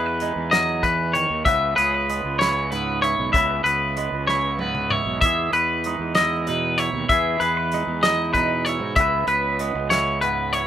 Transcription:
0.00 0.33 E2 medium
0.00 0.84 E3 medium
0.00 0.21 G#3 medium
0.00 1.47 E4 medium
0.00 0.52 B4 medium
0.06 1.46 B4 soft
0.20 0.53 G#3 medium
0.20 1.43 D#4 soft
0.20 closed hi-hat medium
0.36 1.26 E2 medium
0.51 0.84 F#3 medium
0.51 0.83 D#5 medium
0.51 snare loud
0.51 closed hi-hat medium
0.83 1.15 E3 medium
0.83 1.14 B4 medium
0.83 kick medium
0.83 closed hi-hat medium
1.13 1.46 D#3 medium
1.13 1.45 C#5 medium
1.13 closed hi-hat medium
1.30 1.45 D#2 medium
1.45 1.75 C#2 medium
1.45 3.33 C#3 medium
1.45 2.10 B3 medium
1.45 2.41 E4 medium
1.45 1.77 B4 medium
1.45 1.76 E5 medium
1.45 kick loud
1.45 closed hi-hat medium
1.76 2.22 C#2 medium
1.76 1.94 G#4 medium
1.76 2.38 B4 medium
1.76 closed hi-hat medium
1.94 3.34 B4 soft
2.09 3.97 G#3 medium
2.09 2.72 B3 soft
2.09 closed hi-hat medium
2.25 3.14 C#2 medium
2.39 3.03 E4 medium
2.39 2.70 C#5 medium
2.39 snare medium
2.39 closed hi-hat medium
2.70 3.34 G#2 medium
2.70 3.34 B3 soft
2.70 3.02 B4 medium
2.70 closed hi-hat medium
3.02 3.35 E4 medium
3.02 3.32 C#5 medium
3.02 closed hi-hat medium
3.19 3.33 B1 medium
3.33 3.63 C#2 medium
3.33 4.59 C#3 medium
3.33 3.97 B3 soft
3.33 4.29 E4 medium
3.33 3.66 B4 medium
3.33 3.64 E5 medium
3.33 kick loud
3.33 closed hi-hat medium
3.64 4.09 C#2 medium
3.64 4.27 B4 medium
3.64 5.25 B4 soft
3.64 closed hi-hat medium
3.97 5.85 G#3 medium
3.97 4.61 B3 soft
3.97 closed hi-hat medium
4.12 5.02 C#2 medium
4.27 4.92 E4 medium
4.27 4.59 C#5 medium
4.27 snare soft
4.59 5.23 G#2 medium
4.59 5.86 B3 soft
4.59 4.91 B4 medium
4.59 high tom medium
4.75 mid tom medium
4.90 5.24 E4 soft
4.90 5.21 C#5 medium
4.90 mid tom medium
5.06 5.21 B1 medium
5.21 5.51 E2 medium
5.21 7.10 E3 medium
5.21 6.17 E4 medium
5.21 5.53 E5 medium
5.21 kick loud
5.21 closed hi-hat medium
5.26 5.55 G#4 medium
5.53 5.97 E2 medium
5.53 6.15 B4 medium
5.53 7.13 B4 medium
5.53 closed hi-hat medium
5.84 7.73 G#3 soft
5.84 6.47 D#4 soft
5.84 closed hi-hat medium
6.00 6.90 E2 medium
6.15 6.79 E4 medium
6.15 6.47 D#5 medium
6.15 snare medium
6.15 closed hi-hat medium
6.47 7.06 B2 medium
6.47 7.07 D#4 soft
6.47 6.78 B4 medium
6.47 closed hi-hat medium
6.78 7.12 E4 medium
6.78 7.09 C#5 medium
6.78 closed hi-hat medium
6.93 7.08 D#2 medium
7.09 7.39 E2 medium
7.09 8.99 E3 medium
7.09 8.05 E4 medium
7.09 7.41 G#4 medium
7.09 7.41 E5 medium
7.09 kick loud
7.09 closed hi-hat medium
7.40 7.85 E2 medium
7.40 7.57 G#4 soft
7.40 8.03 B4 medium
7.40 closed hi-hat medium
7.57 8.97 B4 soft
7.72 9.59 G#3 medium
7.72 8.36 D#4 medium
7.72 closed hi-hat medium
7.87 8.77 E2 medium
8.03 8.68 E4 medium
8.03 8.33 D#5 medium
8.03 snare medium
8.03 closed hi-hat medium
8.34 8.94 B2 medium
8.34 8.95 D#4 soft
8.34 8.65 B4 medium
8.34 kick medium
8.34 closed hi-hat soft
8.65 9.00 E4 medium
8.65 8.96 C#5 medium
8.65 closed hi-hat medium
8.80 8.95 G#2 medium
8.96 9.26 C#2 medium
8.96 10.23 C#3 medium
8.96 9.60 B3 medium
8.96 9.27 E5 medium
8.96 kick loud
8.96 closed hi-hat medium
9.00 9.92 E4 medium
9.00 9.29 B4 medium
9.27 9.72 C#2 medium
9.27 9.90 B4 medium
9.27 10.66 B4 medium
9.27 closed hi-hat medium
9.59 10.66 G#3 medium
9.59 10.23 B3 medium
9.59 closed hi-hat medium
9.75 10.65 C#2 medium
9.90 10.54 E4 medium
9.90 10.21 C#5 medium
9.90 snare medium
9.90 closed hi-hat medium
10.21 10.66 G#2 medium
10.21 10.66 B3 medium
10.21 10.53 B4 medium
10.21 closed hi-hat medium
10.53 10.66 E4 medium
10.53 10.66 C#5 medium
10.53 closed hi-hat medium

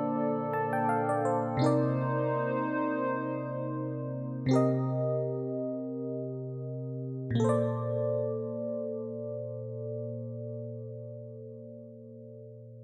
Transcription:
0.00 1.55 A#2 medium
0.00 1.56 A#3 medium
0.00 4.46 A#3 medium
0.00 1.57 D4 medium
0.00 1.58 A4 medium
0.00 1.59 A4 medium
0.00 1.24 C5 medium
0.00 1.57 D5 medium
0.53 0.71 A5 medium
0.73 0.88 G5 medium
0.89 1.07 F5 medium
1.09 1.24 D5 medium
1.25 1.59 C5 medium
1.57 4.44 C3 medium
1.57 4.45 C4 medium
1.61 4.46 D#4 medium
1.61 4.48 D#4 medium
1.61 4.48 A#4 medium
1.61 4.47 C5 medium
1.66 4.49 D5 medium
4.46 7.33 C3 medium
4.46 7.35 C4 medium
4.51 7.36 G4 medium
4.51 7.37 A#4 medium
4.56 7.38 D#5 medium
7.31 11.70 A#2 medium
7.35 11.72 A#3 medium
7.40 11.75 A4 medium
7.44 11.77 C5 medium
7.49 11.79 D5 medium

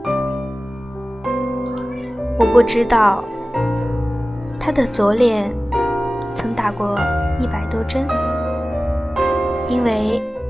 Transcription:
0.05 3.51 C2 soft
0.05 1.22 D5 medium
0.05 1.25 D6 medium
1.24 3.10 B3 soft
1.24 2.37 C5 medium
1.24 2.41 C6 medium
2.41 3.52 E4 soft
2.41 3.52 G4 soft
2.41 3.51 A4 medium
2.41 3.55 A5 medium
3.54 6.94 A#1 medium
3.54 5.14 A#4 soft
3.54 5.17 A#5 medium
4.65 6.48 C4 soft
5.72 6.94 F4 soft
5.72 6.94 G4 medium
5.72 6.94 A#4 medium
5.72 6.97 A#5 medium
6.97 10.19 D#2 medium
6.97 8.07 F5 medium
6.97 8.10 F6 medium
8.09 9.82 A#3 soft
8.09 9.14 D#5 medium
8.09 9.17 D#6 medium
9.16 10.19 F4 medium
9.16 10.19 G4 medium
9.16 10.19 C5 medium
9.16 10.19 C6 loud

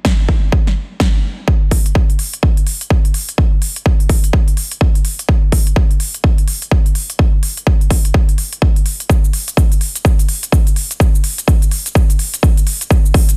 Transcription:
0.05 kick loud
0.05 snare loud
0.29 kick medium
0.52 kick loud
0.67 snare soft
1.00 kick loud
1.00 snare loud
1.48 kick loud
1.71 kick medium
1.71 open hi-hat loud
1.86 closed hi-hat medium
1.95 kick loud
2.10 closed hi-hat soft
2.19 open hi-hat loud
2.34 closed hi-hat medium
2.43 kick loud
2.57 closed hi-hat medium
2.67 open hi-hat loud
2.81 closed hi-hat medium
2.90 kick loud
3.05 closed hi-hat medium
3.14 open hi-hat loud
3.29 closed hi-hat medium
3.38 kick loud
3.62 open hi-hat loud
3.76 closed hi-hat medium
3.86 kick loud
4.00 closed hi-hat soft
4.09 kick medium
4.09 open hi-hat loud
4.24 closed hi-hat medium
4.33 kick loud
4.48 closed hi-hat soft
4.57 open hi-hat loud
4.72 closed hi-hat medium
4.81 kick loud
4.95 closed hi-hat medium
5.05 open hi-hat loud
5.19 closed hi-hat medium
5.29 kick loud
5.52 kick medium
5.52 open hi-hat loud
5.67 closed hi-hat medium
5.76 kick loud
5.91 closed hi-hat soft
6.00 open hi-hat loud
6.14 closed hi-hat medium
6.24 kick loud
6.38 closed hi-hat soft
6.48 open hi-hat loud
6.62 closed hi-hat medium
6.71 kick loud
6.86 closed hi-hat soft
6.95 open hi-hat loud
7.10 closed hi-hat medium
7.19 kick loud
7.43 open hi-hat loud
7.57 closed hi-hat medium
7.67 kick loud
7.81 closed hi-hat soft
7.90 kick medium
7.90 open hi-hat loud
8.05 closed hi-hat medium
8.14 kick loud
8.29 closed hi-hat soft
8.38 open hi-hat loud
8.53 closed hi-hat medium
8.62 kick loud
8.76 closed hi-hat soft
8.86 open hi-hat loud
9.00 closed hi-hat medium
9.10 kick loud
9.10 shaker medium
9.25 shaker soft
9.33 open hi-hat loud
9.48 closed hi-hat medium
9.48 shaker medium
9.57 kick loud
9.57 shaker medium
9.72 closed hi-hat soft
9.72 shaker soft
9.81 open hi-hat loud
9.95 closed hi-hat medium
9.95 shaker medium
10.05 kick loud
10.05 shaker medium
10.19 closed hi-hat soft
10.19 shaker soft
10.29 open hi-hat loud
10.43 closed hi-hat medium
10.43 shaker medium
10.52 kick loud
10.52 shaker medium
10.67 closed hi-hat medium
10.67 shaker soft
10.76 open hi-hat loud
10.91 closed hi-hat medium
10.91 shaker medium
11.00 kick loud
11.00 shaker medium
11.15 shaker soft
11.24 open hi-hat loud
11.38 closed hi-hat medium
11.38 shaker medium
11.48 kick loud
11.48 shaker medium
11.62 closed hi-hat soft
11.62 shaker soft
11.71 open hi-hat loud
11.86 closed hi-hat medium
11.86 shaker medium
11.95 kick loud
11.95 shaker medium
12.10 closed hi-hat medium
12.10 shaker soft
12.19 open hi-hat loud
12.34 closed hi-hat medium
12.34 shaker medium
12.43 kick loud
12.43 shaker medium
12.57 closed hi-hat medium
12.57 shaker soft
12.67 open hi-hat loud
12.81 closed hi-hat medium
12.81 shaker medium
12.91 kick loud
12.91 shaker medium
13.06 shaker soft
13.14 kick loud
13.14 open hi-hat loud
13.29 closed hi-hat medium
13.29 shaker medium

